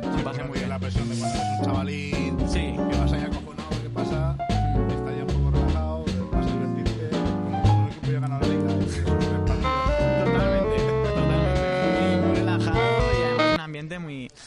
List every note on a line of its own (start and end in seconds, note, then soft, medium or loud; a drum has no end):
0.02 0.15 F#3 medium
0.02 0.15 A#3 medium
0.02 0.16 C#4 medium
0.02 0.16 D#4 medium
0.02 muted upright bass stroke soft
0.02 snare soft
0.07 0.18 A#4 medium
0.16 0.40 B2 medium
0.16 brush sweep soft
0.16 kick soft
0.16 snare soft
0.21 0.55 B4 medium
0.42 muted upright bass stroke soft
0.55 0.94 F#2 medium
0.55 kick soft
0.55 snare medium
0.55 hi-hat pedal medium
0.82 snare soft
0.95 1.33 A#2 medium
0.95 brush sweep medium
0.95 kick soft
0.95 snare soft
1.24 1.35 F5 medium
1.34 1.72 G#2 medium
1.34 kick soft
1.34 snare medium
1.34 hi-hat pedal medium
1.39 1.62 F#5 medium
1.59 1.72 F#3 medium
1.59 1.72 G#3 medium
1.59 1.72 C#4 medium
1.59 1.73 D4 medium
1.73 2.11 F#2 medium
1.73 brush sweep soft
1.73 kick soft
1.73 snare soft
2.12 2.51 E2 medium
2.12 2.36 F3 medium
2.12 2.36 G3 medium
2.12 2.37 C4 medium
2.12 2.37 C#4 medium
2.12 kick soft
2.12 snare medium
2.12 hi-hat pedal medium
2.39 2.73 F#3 medium
2.39 2.73 G#3 medium
2.39 2.74 C#4 medium
2.39 2.74 D4 medium
2.39 kick medium
2.39 snare soft
2.52 2.77 D2 medium
2.52 brush sweep soft
2.52 kick soft
2.52 snare soft
2.77 3.28 F#3 medium
2.77 3.28 G#3 medium
2.77 3.28 C#4 medium
2.77 3.29 D4 medium
2.77 muted upright bass stroke soft
2.92 3.16 C#2 medium
2.92 kick soft
2.92 snare medium
2.92 hi-hat pedal medium
3.17 muted upright bass stroke soft
3.17 snare soft
3.31 3.69 D#2 medium
3.31 brush sweep soft
3.31 kick soft
3.31 snare soft
3.58 snare soft
3.71 4.09 A#1 medium
3.71 kick soft
3.71 snare medium
3.71 hi-hat pedal medium
3.96 4.08 F#3 medium
3.96 4.09 G#3 medium
3.96 4.09 C#4 medium
3.96 4.09 F4 medium
3.96 snare soft
4.10 4.34 C#2 medium
4.10 brush sweep soft
4.10 kick soft
4.10 snare soft
4.35 muted upright bass stroke soft
4.39 4.51 F5 medium
4.49 4.88 G#1 medium
4.49 kick soft
4.49 snare medium
4.49 hi-hat pedal medium
4.54 4.77 F#5 medium
4.75 5.25 F#3 medium
4.75 5.26 A3 medium
4.75 5.26 C#4 medium
4.75 5.26 F#4 medium
4.75 kick medium
4.89 5.27 B1 medium
4.89 brush sweep soft
4.89 kick soft
4.89 snare soft
5.28 5.66 C#2 medium
5.28 kick soft
5.28 snare medium
5.28 hi-hat pedal medium
5.54 5.66 F#3 medium
5.54 5.66 A3 medium
5.54 5.67 C#4 medium
5.54 5.67 D#4 medium
5.54 kick medium
5.54 snare soft
5.68 6.06 D#2 medium
5.68 brush sweep soft
5.68 kick soft
5.68 snare soft
6.07 6.20 F#2 loud
6.07 kick soft
6.07 snare medium
6.07 hi-hat pedal medium
6.20 6.32 D#2 medium
6.32 6.45 B1 medium
6.32 6.82 F3 medium
6.32 6.82 G3 medium
6.32 6.83 C4 medium
6.32 6.83 F4 medium
6.32 kick medium
6.46 6.84 A#2 medium
6.46 brush sweep medium
6.46 kick soft
6.46 snare soft
6.85 7.09 A2 medium
6.85 kick soft
6.85 snare medium
6.85 hi-hat pedal medium
7.11 7.62 F3 medium
7.11 7.62 B3 medium
7.11 7.62 D4 medium
7.11 7.62 G#4 medium
7.11 muted upright bass stroke soft
7.11 snare medium
7.24 7.62 G2 medium
7.24 brush sweep soft
7.24 kick soft
7.24 snare soft
7.53 7.65 G5 medium
7.63 7.88 G#2 loud
7.63 kick soft
7.63 snare medium
7.63 hi-hat pedal medium
7.69 7.83 G#5 medium
7.89 muted upright bass stroke soft
7.89 snare soft
8.03 8.41 C3 medium
8.03 brush sweep medium
8.03 kick soft
8.03 snare soft
8.40 8.80 G2 loud
8.40 8.80 D#3 medium
8.40 8.80 G3 medium
8.40 8.81 A#3 medium
8.40 8.81 D4 medium
8.40 kick soft
8.40 snare medium
8.40 hi-hat pedal medium
8.68 snare soft
8.81 9.19 F2 medium
8.81 snare medium
8.94 floor tom medium
9.05 9.56 D#3 medium
9.05 9.56 F#3 medium
9.05 9.57 A3 medium
9.05 9.57 D#4 loud
9.05 floor tom medium
9.21 9.59 F#2 loud
9.21 snare medium
9.21 hi-hat pedal medium
9.46 kick medium
9.46 crash medium
9.60 9.98 D2 medium
9.60 brush sweep soft
9.60 kick soft
9.60 snare soft
9.64 9.90 C4 medium
9.86 10.26 D4 medium
9.86 kick medium
9.86 crash medium
9.98 10.37 C2 medium
9.98 10.22 F#3 medium
9.98 10.23 G#3 medium
9.98 10.23 B3 medium
9.98 10.23 C#4 medium
9.98 10.23 D#4 medium
9.98 hi-hat pedal medium
10.24 10.59 F3 medium
10.24 10.59 G3 medium
10.24 10.59 A#3 medium
10.24 10.41 A#3 medium
10.24 10.59 C4 medium
10.24 10.59 D4 medium
10.24 snare soft
10.38 10.51 A#1 medium
10.38 10.66 G3 medium
10.38 brush sweep soft
10.38 kick soft
10.38 snare soft
10.51 10.63 G1 medium
10.64 10.76 F1 medium
10.64 11.06 A3 medium
10.77 11.15 C2 medium
10.77 kick soft
10.77 snare medium
10.77 hi-hat pedal medium
11.04 11.47 G#3 medium
11.04 snare soft
11.15 11.54 C#2 medium
11.15 11.39 E3 medium
11.15 11.39 G#3 medium
11.15 11.40 B3 medium
11.15 11.40 C#4 medium
11.15 11.40 D#4 medium
11.15 brush sweep medium
11.15 kick soft
11.15 snare soft
11.46 12.62 F#3 loud
11.55 11.94 D#2 medium
11.55 kick soft
11.55 snare medium
11.55 hi-hat pedal medium
11.81 12.18 F#3 medium
11.81 12.18 A3 medium
11.81 12.18 A#3 medium
11.81 12.19 D4 medium
11.81 12.19 E4 medium
11.81 snare soft
11.94 12.33 F#2 medium
11.94 brush sweep soft
11.94 kick soft
11.94 snare soft
12.20 12.71 F#3 medium
12.20 12.71 A3 medium
12.20 12.71 D4 medium
12.20 12.72 E4 medium
12.34 12.72 A2 medium
12.34 kick soft
12.34 snare medium
12.34 hi-hat pedal medium
12.60 snare soft
12.73 13.11 B2 medium
12.73 13.01 A#3 loud
12.73 brush sweep medium
12.73 kick soft
12.73 snare soft
12.99 13.38 B3 loud
12.99 kick medium
12.99 crash medium
13.12 13.51 A#2 medium
13.12 hi-hat pedal medium
13.38 13.56 D#4 loud
13.38 snare soft
13.51 13.56 F#2 medium
13.51 brush sweep medium
13.51 kick soft
13.51 snare soft